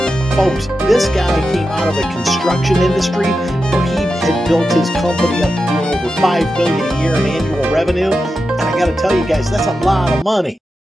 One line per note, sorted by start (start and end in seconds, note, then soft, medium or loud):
0.06 0.39 C2 medium
0.06 0.53 C3 medium
0.06 0.29 G4 medium
0.06 0.56 D#5 loud
0.21 1.05 C4 medium
0.30 0.55 D#3 medium
0.30 0.55 G3 loud
0.30 0.41 C4 medium
0.30 0.55 C4 loud
0.30 0.54 G4 medium
0.30 0.41 G4 medium
0.30 0.56 G4 medium
0.30 0.41 D#5 loud
0.30 0.41 G5 medium
0.45 0.69 C5 medium
0.55 0.88 G1 medium
0.55 1.02 G2 medium
0.55 0.79 G4 medium
0.69 0.93 C5 medium
0.79 1.03 D#3 medium
0.79 1.03 G3 medium
0.79 0.90 C4 medium
0.79 1.04 C4 medium
0.79 0.90 G4 medium
0.79 1.15 G4 medium
0.79 1.04 G4 medium
0.79 0.90 D#5 loud
0.79 0.90 G5 medium
0.94 1.78 C5 medium
0.94 1.06 D5 loud
1.03 1.37 C2 medium
1.03 1.51 C3 loud
1.03 1.42 C4 medium
1.03 1.19 D#5 loud
1.18 1.28 G4 medium
1.18 1.31 F5 medium
1.28 1.52 D#3 medium
1.28 1.52 G3 medium
1.28 1.38 C4 medium
1.28 1.52 C4 loud
1.28 1.38 G4 medium
1.28 1.52 G4 medium
1.28 1.53 G4 medium
1.28 1.39 D#5 loud
1.28 1.39 G5 medium
1.28 1.44 G#5 medium
1.42 2.02 C4 medium
1.42 1.55 F#5 loud
1.53 1.86 G1 medium
1.53 1.77 G#2 loud
1.53 1.66 G4 medium
1.53 1.67 G5 medium
1.67 1.90 G4 medium
1.67 1.80 G#5 loud
1.77 2.01 G2 medium
1.77 1.87 C4 medium
1.77 1.87 G4 medium
1.77 2.02 C5 medium
1.77 1.87 D#5 medium
1.77 1.88 G5 medium
1.77 1.91 C6 loud
1.91 2.02 G4 medium
1.91 2.04 A#5 loud
2.02 2.35 F2 medium
2.02 2.49 F2 medium
2.02 2.37 C4 medium
2.02 2.15 G#5 loud
2.16 2.50 F4 medium
2.16 2.28 A#5 loud
2.25 2.39 F3 medium
2.25 2.39 G#3 medium
2.25 2.36 C4 loud
2.25 2.39 C4 medium
2.25 2.36 F4 medium
2.25 2.37 F4 loud
2.25 2.62 G#4 medium
2.25 2.36 C5 medium
2.25 2.37 G#5 loud
2.25 2.40 D6 loud
2.38 2.73 C4 medium
2.38 2.51 C4 soft
2.38 2.50 F4 medium
2.38 2.53 B5 loud
2.50 2.83 C2 loud
2.50 2.97 C3 medium
2.50 3.13 F4 medium
2.50 2.64 C6 loud
2.64 2.88 G#4 medium
2.64 2.77 G#5 loud
2.74 2.98 F3 medium
2.74 2.98 G#3 loud
2.74 2.85 C4 medium
2.74 2.99 C4 loud
2.74 2.85 F4 medium
2.74 2.99 F4 medium
2.74 2.85 C5 medium
2.74 3.11 C5 medium
2.74 2.88 F5 medium
2.74 2.85 G#5 medium
2.89 3.22 G#4 medium
2.89 2.99 C5 medium
2.99 3.46 F2 medium
2.99 3.33 F2 medium
2.99 3.35 C4 medium
2.99 3.12 C5 medium
3.13 4.10 F4 medium
3.13 3.20 G#4 medium
3.23 3.47 F3 medium
3.23 3.47 G#3 loud
3.23 3.34 C4 medium
3.23 3.48 C4 loud
3.23 3.34 F4 loud
3.23 3.48 F4 medium
3.23 3.59 G#4 medium
3.23 3.34 C5 loud
3.23 3.34 G#5 loud
3.37 3.71 C5 medium
3.48 3.81 C2 loud
3.48 3.95 C3 medium
3.48 3.83 C4 medium
3.62 3.95 G#4 medium
3.62 3.73 D#5 loud
3.72 3.96 F3 medium
3.72 3.96 G#3 medium
3.72 3.82 C4 medium
3.72 3.97 C4 loud
3.72 3.82 F4 medium
3.72 3.97 F4 medium
3.72 3.97 C5 medium
3.72 3.83 C5 medium
3.72 3.85 D5 medium
3.72 3.83 G#5 medium
3.85 3.96 C4 soft
3.85 3.98 C5 loud
3.97 4.30 F2 loud
3.97 4.44 F2 medium
3.97 4.32 D4 medium
3.97 4.11 D5 medium
4.10 4.44 F4 medium
4.10 4.23 F5 medium
4.20 4.44 F3 medium
4.20 4.31 A#3 medium
4.20 4.45 A#3 medium
4.20 4.45 D4 medium
4.20 4.31 F4 loud
4.20 4.45 F4 loud
4.20 4.59 A#4 medium
4.20 4.32 D5 loud
4.20 4.36 G5 loud
4.20 4.32 A#5 loud
4.34 4.68 D4 medium
4.34 4.47 G#5 loud
4.46 4.79 A#2 medium
4.46 4.67 F3 medium
4.46 4.81 F4 medium
4.46 4.58 A#5 loud
4.59 4.82 A#4 medium
4.59 4.71 D5 medium
4.69 4.83 F3 medium
4.69 4.80 A#3 medium
4.69 4.83 A#3 medium
4.69 4.83 D4 medium
4.69 4.80 F4 medium
4.69 4.81 F4 loud
4.69 5.06 C5 medium
4.69 4.80 D5 medium
4.69 4.83 F5 medium
4.69 4.80 A#5 loud
4.82 4.94 D4 medium
4.82 4.94 F4 medium
4.82 5.07 A#4 medium
4.82 4.96 A#5 loud
4.93 5.41 F2 medium
4.93 5.28 F2 loud
4.93 5.18 D4 medium
4.93 5.06 G#5 loud
5.07 5.42 A#4 medium
5.07 5.20 A#5 loud
5.18 5.31 F3 medium
5.18 5.29 A#3 medium
5.18 5.32 A#3 loud
5.18 5.32 D4 medium
5.18 5.43 D4 medium
5.18 5.29 F4 medium
5.18 5.31 F4 loud
5.18 5.29 D5 loud
5.18 5.29 A#5 medium
5.18 5.32 C6 loud
5.32 5.44 D4 soft
5.32 5.43 F4 medium
5.32 5.66 F4 medium
5.32 5.44 A5 loud
5.43 5.76 A#2 medium
5.43 5.66 F3 medium
5.43 5.79 D4 medium
5.43 5.58 A#5 loud
5.57 5.90 A#4 medium
5.57 5.70 G#5 loud
5.67 5.91 F3 medium
5.67 5.77 A#3 medium
5.67 5.91 A#3 medium
5.67 5.92 D4 loud
5.67 5.78 F4 medium
5.67 5.92 F4 medium
5.67 5.78 D5 medium
5.67 5.81 G5 loud
5.67 5.78 A#5 medium
5.82 5.92 D4 medium
5.82 5.94 F#5 loud
5.92 6.25 D#2 medium
5.92 6.15 D#3 medium
5.92 6.16 G4 medium
5.92 6.06 G5 loud
6.06 6.39 C4 medium
6.06 6.18 F5 loud
6.16 6.40 D#3 medium
6.16 6.40 G3 medium
6.16 6.26 C4 medium
6.16 6.40 C4 loud
6.16 6.27 G4 medium
6.16 6.40 G4 medium
6.16 6.41 G4 loud
6.16 6.27 D#5 loud
6.16 6.29 G5 loud
6.16 6.27 A#5 loud
6.30 6.54 C5 medium
6.30 6.43 G#5 medium
6.41 6.74 A#1 medium
6.41 6.88 A#2 loud
6.41 6.65 G4 medium
6.41 6.57 G5 medium
6.55 6.79 C5 medium
6.55 6.67 F5 loud
6.65 6.78 D#3 medium
6.65 6.79 G3 medium
6.65 6.76 C4 medium
6.65 6.79 C4 loud
6.65 6.76 G4 medium
6.65 6.90 G4 medium
6.65 6.78 G4 loud
6.65 6.79 D#5 medium
6.65 6.76 D#5 medium
6.65 6.76 A#5 loud
6.79 6.90 C4 medium
6.79 6.89 G4 medium
6.79 6.90 C5 medium
6.79 6.91 D5 loud
6.90 7.23 C2 loud
6.90 7.37 C3 loud
6.90 7.25 C4 medium
6.90 7.63 D#5 loud
7.14 7.28 D#3 medium
7.14 7.28 G3 loud
7.14 7.24 C4 loud
7.14 7.28 C4 medium
7.14 7.24 G4 loud
7.14 7.38 G4 medium
7.14 7.27 G4 loud
7.14 7.25 D#5 medium
7.14 7.25 G5 loud
7.28 7.61 C4 medium
7.28 7.39 C4 soft
7.28 7.39 G4 medium
7.39 7.72 G1 loud
7.39 7.63 C3 loud
7.39 7.52 G4 medium
7.53 7.76 G4 medium
7.63 7.87 D3 medium
7.63 7.73 C4 medium
7.63 7.73 G4 medium
7.63 7.88 C5 medium
7.63 7.73 D#5 medium
7.63 7.73 G5 medium
7.77 7.88 G4 medium
7.88 8.21 D#2 medium
7.88 8.10 D#3 medium
7.88 8.52 A#3 medium
8.01 8.34 F4 medium
8.11 8.25 D#3 medium
8.11 8.22 A#3 medium
8.11 8.25 A#3 loud
8.11 8.25 D#4 medium
8.11 8.22 F4 medium
8.11 8.24 F4 medium
8.11 8.24 D#5 loud
8.11 8.22 D#5 medium
8.11 8.22 A#5 medium
8.25 8.37 D#4 soft
8.25 8.36 F4 medium
8.25 8.34 A#4 medium
8.36 8.69 A#1 loud
8.36 8.83 A#2 medium
8.36 8.49 A#4 medium
8.49 8.61 C5 loud
8.59 8.74 D#3 medium
8.59 8.71 A#3 medium
8.59 8.74 A#3 medium
8.59 8.75 D#4 medium
8.59 8.71 F4 medium
8.59 8.73 F4 medium
8.59 8.72 A#4 loud
8.59 8.71 D#5 medium
8.59 8.71 A#5 loud
8.73 8.86 D#4 medium
8.73 8.85 F4 medium
8.73 8.84 C5 loud
8.84 9.02 D#2 medium
8.84 9.08 D#3 medium
8.84 8.97 A#4 medium
8.97 9.23 C5 medium
9.09 9.30 G1 medium
9.09 9.23 D#3 medium
9.09 9.19 A#3 medium
9.09 9.23 A#3 medium
9.09 9.23 D#4 medium
9.09 9.20 F4 loud
9.09 9.22 F4 medium
9.09 9.22 A#4 medium
9.09 9.20 D#5 loud
9.09 9.20 A#5 loud
9.22 9.34 D#4 soft
9.22 9.34 F4 medium
9.22 9.33 A#4 loud
9.34 9.55 G#1 medium
9.34 9.81 A#2 medium
9.34 9.40 A#4 medium
9.40 9.46 A#4 medium
9.46 9.58 G4 loud
9.58 9.79 A#1 medium
9.58 9.82 D#3 medium
9.58 9.68 A#3 medium
9.58 9.82 A#3 medium
9.58 9.82 D#4 medium
9.58 9.80 F4 medium
9.58 9.68 F4 medium
9.58 9.83 F4 medium
9.58 9.68 D#5 medium
9.58 9.69 A#5 medium
9.71 9.83 A#4 medium
9.81 10.16 C2 medium
9.81 10.22 C3 loud
9.81 9.96 F4 medium
9.96 10.21 D#4 medium
10.06 10.20 D#3 medium
10.06 10.20 A#3 medium
10.06 10.17 C4 loud
10.06 10.21 C4 loud
10.06 10.17 G4 loud
10.06 10.22 G4 medium
10.06 10.19 G4 loud
10.06 10.17 D#5 loud
10.06 10.17 A#5 loud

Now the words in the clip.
folks, this guy came out of the construction industry where he had built his company up to doing over 5 million a year in annual revenue. And I got to tell you guys, that's a lot of money.